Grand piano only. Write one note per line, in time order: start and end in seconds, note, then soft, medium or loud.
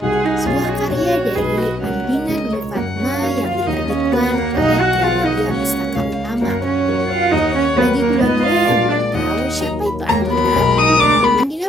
0.01 0.44 C2 soft
0.01 0.42 D#4 soft
0.01 0.42 F#4 soft
0.01 0.42 G#4 soft
0.45 0.89 B1 medium
0.45 0.86 C#4 soft
0.45 0.87 G#4 soft
0.45 0.87 C#5 soft
0.89 1.34 A#1 soft
0.89 1.32 C#4 soft
0.89 1.32 F#4 soft
0.89 1.32 C#5 soft
1.36 1.81 B1 soft
1.36 1.78 D#4 soft
1.36 1.79 F#4 soft
1.36 1.79 B4 soft
1.82 2.27 C#2 soft
1.82 2.25 C#4 soft
1.82 2.26 F#4 soft
1.82 2.26 A#4 soft
2.28 2.74 C#2 soft
2.28 2.72 C#4 soft
2.28 2.72 F4 soft
2.28 2.72 G#4 soft
2.75 3.20 F#2 soft
3.22 3.63 A#3 soft
3.22 3.63 F#4 soft
3.22 3.64 A#4 soft
3.67 4.11 D#2 medium
4.12 4.54 A#3 soft
4.12 4.53 F#4 soft
4.12 4.54 A#4 medium
4.57 5.01 B1 medium
5.03 5.45 B3 soft
5.03 5.45 F#4 soft
5.03 5.45 G#4 soft
5.49 5.94 C#2 soft
5.49 5.91 A#3 soft
5.49 5.92 F#4 soft
5.49 5.92 C#5 soft
5.96 6.41 C#2 soft
5.96 6.38 G#3 soft
5.96 6.38 F4 soft
5.96 6.38 C#5 soft
6.42 6.86 F#2 medium
6.88 7.29 F#3 soft
6.88 7.29 F#4 soft
6.88 7.29 A#4 medium
7.32 7.76 D#2 medium
7.77 8.18 F#3 medium
7.77 8.18 F#4 medium
7.77 8.18 A#4 medium
8.21 8.66 G#2 medium
8.21 8.63 F3 medium
8.21 8.63 D#4 medium
8.21 8.63 B4 medium
8.67 9.13 A#2 medium
8.67 9.10 G#3 soft
8.67 9.10 D4 soft
8.67 9.11 A#4 soft
9.14 9.60 D#2 soft
9.61 10.05 F#3 soft
9.61 10.05 D#4 soft
9.61 10.05 A#4 soft
10.09 10.53 D#2 medium
10.21 10.39 F#3 medium
10.32 10.50 A#4 medium
10.44 10.55 F#4 medium
10.56 11.00 B1 medium
10.67 10.85 G#3 medium
10.78 10.96 G#4 medium
10.89 11.01 D#4 medium
11.01 11.43 D2 medium
11.13 11.31 G#3 medium
11.23 11.41 A#4 medium
11.34 11.43 G#4 medium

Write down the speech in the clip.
sebuah karya dari Andina Dwi Fatma yang diterbitkan oleh Gramedia Pustaka Utama. Bagi gula-gula yang belum tahu siapa itu Andina, Andina